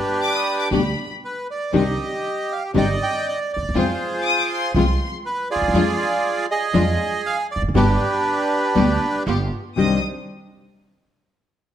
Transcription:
Already playing: D4 G4 B4
0.21 D6
0.33 D#6
0.58 D6
0.71 D2 B2 D3 G3 B3 D4 G4 B5
1.25 B4
1.51 D5
1.73 C2 C3 D#3 G3 C4 D4 D#4 G4 D#5
2.52 F5
2.74 G1 C3 D#3 G3 C4 D4 D#4 G4 D5 D#5
2.78 G5
3.03 G5
3.28 D#5
3.53 D2 D5
3.62 D#2
3.69 E2
3.75 F2 C3 F3 G#3 C4 F4 G#4 C5
4.22 D6 D#6
4.37 D6
4.50 C6
4.74 C2 C3 F3 G#3 C4 F4 C6
5.26 B4
5.51 F4 G#4 D5
5.56 D2
5.62 D#2
5.68 E2
5.74 F2 F3 G#3 D4 F4
6.51 G#4 D#5
6.73 F2 F3 G#3 D4 F4
7.26 F5
7.52 D5
7.56 E1
7.62 F1
7.69 F#1
7.74 G1 B2 D3 G3 B3 D4 G4 B4
8.75 D2 B2 D3 G3 B3 D4 G4
9.26 G1 B3 F4 G4
9.76 C2 C3 D#3 G3 D4 D#4 G4 C5 D#5 D#6

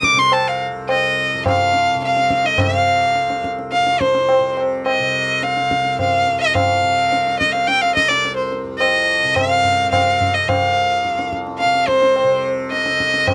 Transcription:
Already playing: C2 F2 C3
0.03 D6, tabla ke
0.13 C3
0.17 C6, tabla te
0.32 A5, tabla na
0.48 F5
0.72 C2
0.89 D#5, tabla na
1.34 F2
1.46 F5, tabla na, tabla ge
1.74 tabla te
1.95 C3
2.02 F5, tabla te
2.16 tabla te
2.30 tabla ke
2.45 D#5, tabla te
2.57 C3 F5, tabla na, tabla ge
3.16 C2, tabla te
3.30 tabla te
3.44 tabla ke
3.59 tabla te
3.72 F5, tabla te
3.79 F2
3.87 tabla te
4.00 C5, tabla ke
4.15 tabla te
4.29 tabla na
4.39 C3
4.57 tabla na
4.86 D#5, tabla na
5.00 C3
5.43 F5, tabla te
5.57 C2, tabla te
5.71 tabla ke
5.85 tabla te
5.99 F5, tabla na, tabla ge
6.21 F2
6.27 tabla te
6.41 D#5
6.54 F5, tabla na, tabla ge
6.82 C3
7.12 tabla te
7.27 tabla te
7.40 C3 D#5, tabla ke
7.52 F5, tabla te
7.67 G5, tabla te
7.81 F5, tabla te
7.95 D#5, tabla ke
8.04 C2
8.08 D5, tabla te
8.25 tabla te
8.36 C5
8.52 tabla te
8.64 F2
8.78 D#5, tabla na
9.24 C3
9.35 F5, tabla na, tabla ge
9.64 tabla ge
9.84 C3
9.91 F5, tabla na, tabla ge
10.21 tabla ge
10.34 D#5
10.44 C2 F5
10.49 tabla na, tabla ge
11.04 F2, tabla te
11.19 tabla te
11.33 tabla ke
11.47 tabla te
11.59 F5, tabla te
11.64 C3
11.74 tabla te
11.87 C5, tabla ke
12.02 tabla te
12.16 tabla na
12.23 C3
12.71 D#5, tabla te
12.83 C2, tabla te
13.00 tabla ke
13.14 tabla te
13.27 F5, tabla na, tabla ge

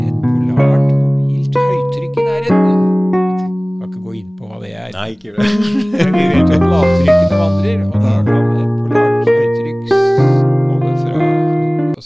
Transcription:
Already playing: G#2 A#2 D#3 D#4 F#4
0.23 B2
0.57 C#3 G#3 C#4 F4 C#5
1.56 B4
2.17 A#4
2.49 F#3 C#4 D#4 G#4
3.13 F#4
5.38 G#3
6.01 F#3
6.14 F4
6.33 F2 C4
6.38 D#4
6.61 G4
6.83 C5
7.08 D#5
7.31 G2 D5
7.94 G#2
8.26 A#2 A#3 D4 G#4
8.91 D4 G#4
8.95 G#4
9.27 A#4
9.91 G4
10.18 C3 D#3 D4 F4
10.81 F4
11.14 D#3
11.20 F4
11.79 D4

